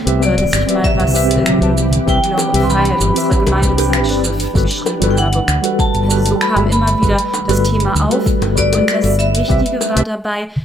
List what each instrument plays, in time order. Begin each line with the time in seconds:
Already playing: ambient pad E3 C4 G4 B4
0.05 fretless electric bass C2, tine electric piano C4 G4 B4 E5, closed hi-hat, shaker
0.23 vibraphone D5, shaker
0.38 closed hi-hat, shaker
0.53 fretless electric bass G1, finger snap, shaker
0.67 tine electric piano C4 G4 B4 E5, closed hi-hat, shaker
0.84 vibraphone E5, kick, shaker
0.99 fretless electric bass C2, closed hi-hat, shaker
1.13 tine electric piano C4 G4 B4 E5, shaker
1.31 closed hi-hat, shaker
1.46 finger snap, shaker
1.60 fretless electric bass C2, tine electric piano C4 G4 B4 A5, closed hi-hat, shaker
1.77 shaker
1.93 closed hi-hat, shaker
2.06 fretless electric bass C2, tine electric piano C4 G4 B4 E5, ambient pad D4, vibraphone G5, kick, shaker
2.24 closed hi-hat, shaker
2.38 high bongo, shaker
2.53 fretless electric bass C2, tine electric piano C4 G4 B4 E5, closed hi-hat, shaker
2.63 vibraphone C6
2.70 vibraphone B5, shaker
2.85 closed hi-hat, shaker
3.00 fretless electric bass G1, shaker
3.15 tine electric piano C4 G4 B4 E5, closed hi-hat, shaker
3.31 kick, shaker
3.47 fretless electric bass C2, closed hi-hat, high bongo, shaker
3.61 tine electric piano C4 G4 B4 G5, kick, shaker
3.76 tine electric piano C4 G4 B4 G5, closed hi-hat, high bongo, shaker
3.93 finger snap, shaker
4.07 fretless electric bass G1, tine electric piano C4 G4 B4 D5, closed hi-hat, shaker
4.24 shaker
4.40 closed hi-hat, shaker
4.54 fretless electric bass G1, tine electric piano G3 F#4 A4 B4, ambient pad G3 A3, kick, shaker
4.71 closed hi-hat, shaker
4.86 high bongo, shaker
5.00 fretless electric bass G1, tine electric piano G3 F#4 A4 B4, closed hi-hat, shaker
5.11 vibraphone G5
5.17 vibraphone F#5, shaker
5.33 closed hi-hat, shaker
5.48 fretless electric bass D2, finger snap, shaker
5.62 tine electric piano G3 F#4 A4 B4, closed hi-hat, shaker
5.79 vibraphone A5, kick, shaker
5.95 fretless electric bass G1, closed hi-hat, shaker
6.08 tine electric piano G3 F#4 A4 B4, shaker
6.26 closed hi-hat, shaker
6.41 vibraphone B5, finger snap, shaker
6.55 fretless electric bass G1, tine electric piano G3 F#4 A4 E5, closed hi-hat, shaker
6.72 vibraphone B5, shaker
6.87 closed hi-hat, shaker
7.01 fretless electric bass G1, tine electric piano G3 F#4 A4 B4, kick, shaker
7.18 closed hi-hat, shaker
7.34 high bongo, shaker
7.48 fretless electric bass G1, tine electric piano G3 F#4 A4 B4, closed hi-hat, shaker
7.65 shaker
7.80 closed hi-hat, shaker
7.95 fretless electric bass D2, shaker
8.09 tine electric piano G3 F#4 A4 B4, closed hi-hat, shaker
8.26 kick, shaker
8.42 fretless electric bass G1, closed hi-hat, high bongo, shaker
8.56 tine electric piano G3 F#4 A4 B4, vibraphone D5, kick, shaker
8.73 closed hi-hat, high bongo, shaker
8.88 finger snap, shaker
9.02 fretless electric bass G1, tine electric piano G3 F#4 A4 E5, closed hi-hat, shaker
9.19 vibraphone E5, shaker
9.35 closed hi-hat, shaker
9.48 fretless electric bass C2, ambient pad E3 C4, tine electric piano C4 G4 B4 E5, kick, shaker
9.66 closed hi-hat, shaker
9.81 high bongo, shaker
9.94 fretless electric bass C2, tine electric piano C4 G4 B4 E5, closed hi-hat, shaker